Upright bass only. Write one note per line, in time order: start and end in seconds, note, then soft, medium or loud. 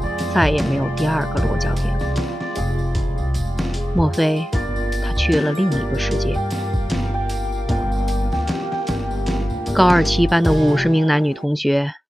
0.03 0.61 F2 medium
0.59 1.35 F1 medium
1.38 1.95 F1 loud
2.01 2.15 C2 medium
2.57 3.14 F1 loud
3.19 3.33 C2 medium
3.35 3.93 F1 loud
3.97 4.12 F2 loud
4.53 5.11 G1 loud
5.16 5.30 D2 medium
5.73 6.30 G1 loud
6.35 6.93 G2 medium
6.91 7.66 G1 medium
7.70 8.27 G1 loud
8.32 8.46 D2 medium
8.88 9.46 G1 loud
9.51 9.65 D2 medium
9.67 10.24 G1 loud
10.45 10.82 F1 medium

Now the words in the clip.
再也没有第二个落脚点了。莫非他去了另一个世界？高二七班的五十名男女同学